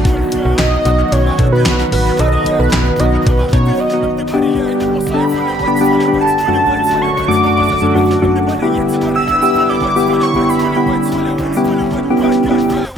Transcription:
0.00 4.29 F#3 medium
0.05 0.24 B1 loud
0.05 4.30 D#3 medium
0.05 0.65 B3 medium
0.05 4.30 B3 medium
0.05 0.65 D#4 medium
0.05 4.30 F#4 medium
0.05 0.65 F#4 loud
0.05 kick loud
0.05 closed hi-hat medium
0.32 closed hi-hat medium
0.45 0.55 B1 medium
0.58 0.77 B1 loud
0.58 1.14 D#5 loud
0.58 snare loud
0.58 clap medium
0.58 closed hi-hat medium
0.85 1.04 B1 loud
0.85 1.26 B3 medium
0.85 1.25 D#4 medium
0.85 1.26 F#4 medium
0.85 closed hi-hat medium
1.12 1.31 B1 loud
1.12 1.52 C#5 loud
1.12 closed hi-hat medium
1.39 1.67 B2 loud
1.39 1.49 B3 medium
1.39 1.49 D#4 medium
1.39 1.49 A4 medium
1.39 kick medium
1.39 closed hi-hat medium
1.52 1.72 B3 medium
1.52 1.72 D#4 medium
1.52 1.72 F#4 medium
1.52 1.90 B4 loud
1.66 1.85 B1 medium
1.66 snare loud
1.66 clap medium
1.66 closed hi-hat medium
1.79 2.09 B3 medium
1.79 2.09 D#4 medium
1.79 2.09 F#4 medium
1.92 2.11 A1 medium
1.92 2.21 B4 loud
1.92 open hi-hat medium
2.19 2.38 B1 loud
2.19 2.80 B3 medium
2.19 2.80 D#4 medium
2.19 2.80 A4 medium
2.19 2.59 D#5 loud
2.19 closed hi-hat medium
2.46 closed hi-hat medium
2.59 2.69 B1 medium
2.59 3.01 B4 medium
2.73 2.92 B1 loud
2.73 snare loud
2.73 clap medium
2.73 closed hi-hat medium
3.00 3.18 B1 loud
3.00 3.40 B3 medium
3.00 3.40 D#4 medium
3.00 3.40 F#4 medium
3.00 3.28 D#5 loud
3.00 closed hi-hat medium
3.26 3.45 B1 loud
3.26 3.52 B4 loud
3.26 kick medium
3.26 closed hi-hat medium
3.53 3.72 B2 loud
3.53 3.63 B3 medium
3.53 3.63 D#4 medium
3.53 3.63 F#4 medium
3.53 3.81 C#5 medium
3.53 kick medium
3.53 closed hi-hat medium
3.67 3.87 B3 medium
3.67 3.87 D#4 medium
3.67 3.87 F#4 medium
3.80 4.20 D#5 medium
3.93 4.24 B3 medium
3.93 4.24 D#4 medium
3.93 4.24 F#4 medium
4.34 6.46 D3 medium
4.34 6.46 G3 medium
4.34 6.46 B3 medium
4.34 4.94 B3 medium
4.34 4.94 D4 medium
4.34 6.46 G4 medium
4.34 4.94 G4 loud
5.14 5.54 B3 medium
5.14 5.54 D4 medium
5.14 5.54 A4 medium
5.14 6.17 B5 loud
5.67 5.78 B3 medium
5.67 5.78 D4 medium
5.67 5.78 G4 medium
5.81 6.01 B3 medium
5.81 6.01 D4 medium
5.81 6.01 G4 loud
6.08 6.38 B3 medium
6.08 6.38 D4 medium
6.08 6.38 G4 medium
6.21 7.03 A5 loud
6.48 8.60 F#2 medium
6.48 7.08 F#2 medium
6.48 12.85 D3 medium
6.48 8.60 F#3 medium
6.48 8.60 A3 medium
6.48 7.08 A3 medium
6.48 7.08 D4 medium
6.48 8.60 F#4 medium
6.48 7.08 F#4 medium
7.02 7.28 C#6 loud
7.28 7.68 F#2 medium
7.28 7.68 A3 medium
7.28 7.68 D4 medium
7.28 7.68 F#4 medium
7.28 8.31 D6 loud
7.82 7.92 F#2 medium
7.82 7.92 A3 medium
7.82 7.92 D4 medium
7.82 7.92 A4 medium
7.95 8.15 F#2 loud
7.95 8.15 A3 medium
7.95 8.15 D4 medium
7.95 8.15 F#4 loud
8.22 8.52 F#2 medium
8.22 8.52 A3 medium
8.22 8.52 D4 medium
8.22 8.52 F#4 loud
8.62 12.85 G3 medium
8.62 9.22 B3 medium
8.62 10.74 B3 medium
8.62 9.22 E4 medium
8.62 12.85 E4 medium
8.62 9.22 G4 loud
9.16 9.71 E6 loud
9.42 9.83 B3 medium
9.42 9.83 E4 medium
9.42 9.83 G4 medium
9.69 10.22 D6 loud
9.96 10.06 B3 medium
9.96 10.06 E4 medium
9.96 10.06 G4 medium
10.09 10.29 B3 medium
10.09 10.30 E4 medium
10.09 10.29 G4 medium
10.23 10.51 C#6 loud
10.36 10.66 B3 medium
10.36 10.66 E4 medium
10.36 10.66 G4 medium
10.50 11.30 B5 medium
10.76 11.37 B3 medium
10.76 12.85 C#4 medium
10.76 11.37 E4 medium
10.76 11.37 G4 medium
11.57 11.97 B3 medium
11.57 11.97 E4 medium
11.57 11.97 G4 loud
12.10 12.20 B3 medium
12.10 12.20 E4 medium
12.10 12.20 G4 loud
12.24 12.44 B3 medium
12.24 12.44 E4 medium
12.24 12.44 G4 loud
12.51 12.81 B3 medium
12.51 12.81 E4 medium
12.51 12.81 G4 loud

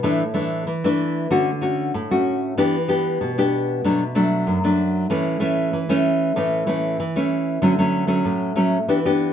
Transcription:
0.03 0.64 A2 medium
0.03 0.22 E3 medium
0.03 0.22 A3 medium
0.03 0.23 D4 medium
0.34 0.64 E3 medium
0.34 0.65 A3 medium
0.34 0.65 D4 medium
0.67 0.83 E3 medium
0.84 1.26 E3 medium
0.84 1.26 A3 medium
0.84 1.26 D4 medium
1.30 1.91 D3 medium
1.30 1.49 A3 medium
1.30 1.49 C#4 medium
1.30 1.49 F#4 medium
1.61 1.91 A3 soft
1.61 1.91 C#4 medium
1.61 1.92 F#4 medium
1.94 2.54 A2 medium
2.11 2.53 A3 soft
2.11 2.53 C#4 medium
2.11 2.53 F#4 medium
2.58 3.17 E3 medium
2.58 2.76 B3 medium
2.58 2.76 D4 medium
2.58 2.76 G4 medium
2.88 3.31 B3 medium
2.88 3.31 D4 medium
2.88 3.31 G4 medium
3.21 3.80 B2 medium
3.38 3.79 B3 medium
3.38 3.79 D4 medium
3.38 3.80 G4 medium
3.84 4.44 B2 medium
3.84 4.02 F#3 medium
3.84 4.03 A3 medium
3.84 4.03 D4 medium
4.15 4.57 F#3 medium
4.15 4.57 A3 medium
4.15 4.58 D4 medium
4.47 5.07 F#2 medium
4.64 5.05 F#3 medium
4.64 5.06 A3 medium
4.64 5.06 D4 medium
5.10 5.70 A2 medium
5.10 5.36 E3 medium
5.10 5.36 A3 medium
5.10 5.37 C#4 medium
5.40 5.72 E3 medium
5.40 5.83 A3 medium
5.40 5.83 C#4 medium
5.73 5.88 E3 medium
5.89 6.31 E3 medium
5.89 6.31 A3 medium
5.89 6.32 C#4 medium
6.36 6.96 A2 medium
6.36 6.63 E3 medium
6.36 6.63 A3 medium
6.36 6.63 C#4 medium
6.67 6.97 E3 medium
6.67 6.97 A3 medium
6.67 6.97 C#4 medium
7.00 7.15 E3 medium
7.16 7.58 E3 medium
7.16 7.58 A3 medium
7.16 7.58 C#4 medium
7.62 8.22 D3 medium
7.62 7.73 F#3 medium
7.62 7.73 A3 soft
7.62 7.73 C#4 medium
7.78 8.05 F#3 medium
7.78 8.05 A3 medium
7.78 8.05 C#4 medium
8.07 8.51 F#3 medium
8.07 8.51 A3 medium
8.07 8.51 C#4 medium
8.25 8.85 A2 medium
8.56 8.77 F#3 medium
8.56 8.77 A3 medium
8.56 8.77 C#4 medium
8.88 9.33 E3 medium
8.88 8.98 B3 medium
8.88 8.98 D4 medium
8.88 8.98 G4 medium
9.05 9.31 B3 medium
9.05 9.32 D4 medium
9.05 9.32 G4 medium

